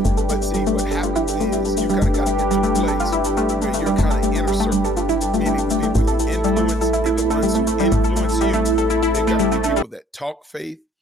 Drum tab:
SH |xxxxxxxxxxxxxxxx|xxxxxxxxxxxxxxxx|xxxxxxxxxxxxxxxx|xxxxxxxxxxxxxxxx|

SH |xxxxxxxxxxxxxxxx|